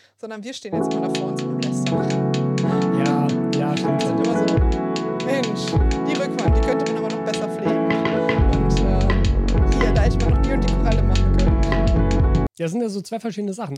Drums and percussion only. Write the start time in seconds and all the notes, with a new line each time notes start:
0.91 closed hi-hat
1.15 closed hi-hat
1.39 closed hi-hat
1.63 closed hi-hat
1.87 closed hi-hat
2.10 closed hi-hat
2.34 closed hi-hat
2.58 closed hi-hat
2.82 closed hi-hat
3.06 closed hi-hat
3.29 closed hi-hat
3.53 closed hi-hat
3.77 closed hi-hat
4.01 closed hi-hat
4.25 closed hi-hat
4.48 closed hi-hat
4.57 kick
4.72 closed hi-hat
4.96 closed hi-hat
5.20 closed hi-hat
5.43 closed hi-hat
5.68 closed hi-hat
5.76 kick
5.91 closed hi-hat
6.15 closed hi-hat
6.39 closed hi-hat
6.48 kick
6.63 closed hi-hat
6.86 closed hi-hat
7.10 closed hi-hat
7.34 closed hi-hat
7.91 cross-stick
8.05 cross-stick
8.29 cross-stick
8.38 kick
8.53 closed hi-hat, low bongo
8.77 closed hi-hat
9.01 closed hi-hat
9.10 cross-stick
9.25 kick, closed hi-hat
9.48 closed hi-hat
9.58 kick
9.72 closed hi-hat
9.81 cross-stick
9.96 kick, closed hi-hat
10.06 low bongo
10.20 closed hi-hat
10.29 kick
10.44 closed hi-hat
10.68 closed hi-hat
10.92 closed hi-hat
11.15 closed hi-hat
11.39 closed hi-hat
11.48 kick
11.63 closed hi-hat
11.72 cross-stick
11.87 kick, closed hi-hat
11.96 low bongo
12.11 closed hi-hat
12.20 kick
12.35 closed hi-hat, low bongo